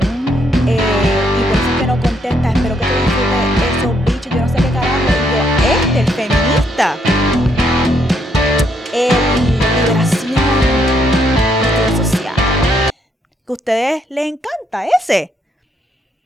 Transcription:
0.02 muted overdriven electric guitar stroke, kick, snare, crash
0.27 picked electric bass E1, overdriven electric guitar E2 B2
0.53 picked electric bass E1, overdriven electric guitar E2 B2, kick, snare, crash
0.78 picked electric bass F#1, overdriven electric guitar F#2 C#3 F#3
1.03 picked electric bass G1, overdriven electric guitar G2 D3 G3, kick, snare, crash
1.54 picked electric bass E1, overdriven electric guitar E2 B2 E3, kick, snare, crash
1.79 picked electric bass E1, overdriven electric guitar E2 B2
2.04 muted overdriven electric guitar stroke, kick, snare, crash
2.30 picked electric bass E1, overdriven electric guitar E2 B2
2.55 picked electric bass E1, overdriven electric guitar E2 B2, kick, snare, crash
2.81 picked electric bass F#1, overdriven electric guitar F#2 C#3 F#3
3.07 picked electric bass G1, overdriven electric guitar G2 D3 G3, kick, snare, crash
3.56 picked electric bass E1, overdriven electric guitar E2 B2 E3, kick, snare, crash
3.83 picked electric bass E1, overdriven electric guitar E2 B2
4.07 muted overdriven electric guitar stroke, muted picked electric bass stroke, kick, snare, crash
4.31 picked electric bass E1, overdriven electric guitar E2 B2
4.58 picked electric bass E1, overdriven electric guitar E2 B2, kick, snare, crash
4.82 picked electric bass F#1, overdriven electric guitar F#2 C#3 F#3
5.07 picked electric bass D2, overdriven electric guitar D3 A3 D4, kick, snare, crash
5.58 picked electric bass E1, overdriven electric guitar E2 B2 E3, kick, crash
5.82 picked electric bass E1, overdriven electric guitar E2 B2, ride
6.07 snare, ride
6.30 picked electric bass D2, overdriven electric guitar D3 A3 D4, kick, ride
6.56 muted overdriven electric guitar stroke, muted picked electric bass stroke, kick, ride
6.82 ride
7.06 picked electric bass G1, overdriven electric guitar G2 D3 G3, snare, ride
7.32 picked electric bass E1, overdriven electric guitar E2 B2, ride
7.46 kick
7.58 picked electric bass E1, overdriven electric guitar E2 B2 E3, kick, ride
7.85 picked electric bass E1, overdriven electric guitar E2 B2, ride
8.09 snare, ride
8.35 picked electric bass D2, overdriven electric guitar D3 A3 D4, kick, ride
8.58 muted overdriven electric guitar stroke, kick, ride
8.86 ride
9.10 picked electric bass G1, overdriven electric guitar G2 D3 G3, snare, ride
9.35 picked electric bass E1, overdriven electric guitar E2 B2, ride
9.49 kick
9.60 picked electric bass A1, overdriven electric guitar A2 E3 A3, kick, ride
9.85 picked electric bass A1, overdriven electric guitar A2 E3, ride
10.12 snare, ride
10.36 picked electric bass G1, overdriven electric guitar G2 D3 G3, kick, ride
10.60 picked electric bass C2, overdriven electric guitar C3 G3 C4, kick, ride
10.88 ride
11.13 snare, ride
11.36 picked electric bass A2, overdriven electric guitar A3 E4 A4, kick, ride
11.61 picked electric bass A1, overdriven electric guitar A2 E3 A3, ride
11.87 picked electric bass A1, overdriven electric guitar A2 E3, ride
12.12 snare, ride
12.37 picked electric bass G1, overdriven electric guitar G2 D3 G3, kick, ride
12.63 picked electric bass C2, overdriven electric guitar C3 G3 C4, kick, ride

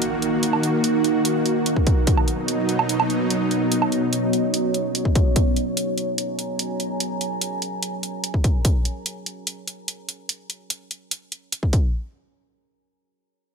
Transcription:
Already playing: supersaw synth D#3 A#3 F#4, ambient pad D#4 A#4 F#5, impact
0.02 closed hi-hat
0.22 closed hi-hat
0.43 closed hi-hat
0.53 low woodblock
0.63 closed hi-hat
0.84 closed hi-hat
1.04 closed hi-hat
1.25 closed hi-hat
1.46 closed hi-hat
1.66 closed hi-hat
1.76 kick
1.87 kick, closed hi-hat
2.07 supersaw synth B2 F#3 D#4, ambient pad B3, kick, closed hi-hat
2.17 ambient pad F#4 D#5, low woodblock
2.28 closed hi-hat
2.37 ambient pad C#5
2.48 closed hi-hat
2.69 closed hi-hat
2.79 low woodblock
2.89 closed hi-hat
3.00 low woodblock
3.10 closed hi-hat
3.30 closed hi-hat
3.51 closed hi-hat
3.72 closed hi-hat
3.82 low woodblock
3.92 closed hi-hat
4.13 closed hi-hat
4.33 closed hi-hat
4.54 closed hi-hat
4.74 closed hi-hat
4.95 closed hi-hat
5.05 kick
5.15 kick, closed hi-hat
5.36 kick, closed hi-hat
5.56 closed hi-hat
5.66 ambient pad A#5
5.73 ambient pad G#5
5.77 closed hi-hat
5.98 closed hi-hat
6.18 closed hi-hat
6.39 closed hi-hat
6.59 closed hi-hat
6.80 closed hi-hat
7.00 closed hi-hat
7.21 closed hi-hat
7.41 closed hi-hat
7.62 closed hi-hat
7.83 closed hi-hat
8.03 closed hi-hat
8.24 closed hi-hat
8.34 kick
8.44 kick, closed hi-hat
8.65 kick, closed hi-hat
8.85 closed hi-hat
9.06 closed hi-hat
9.26 closed hi-hat
9.47 closed hi-hat
9.67 closed hi-hat
9.88 closed hi-hat
10.09 closed hi-hat
10.29 closed hi-hat
10.50 closed hi-hat
10.70 closed hi-hat
10.91 closed hi-hat
11.11 closed hi-hat
11.32 closed hi-hat
11.52 closed hi-hat
11.63 kick
11.73 kick, closed hi-hat

